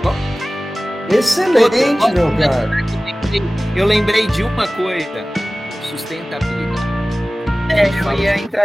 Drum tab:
CC |x-----------|------------|------------|------------|
HH |--x-x-x-x-x-|x-x-x-x-x-x-|x-x-x-x-x-x-|x-x-x-------|
SD |------o-----|------o-----|------o-----|--------oo-o|
T1 |------------|------------|------------|------o-----|
FT |------------|------------|------------|----------o-|
BD |o-----------|o-----o-----|o-----------|o-----o-----|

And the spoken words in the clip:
bom? Excelente, Outra, meu cara. Eu lembrei, eu lembrei de uma coisa: sustentabilidade. É, eu ia entrar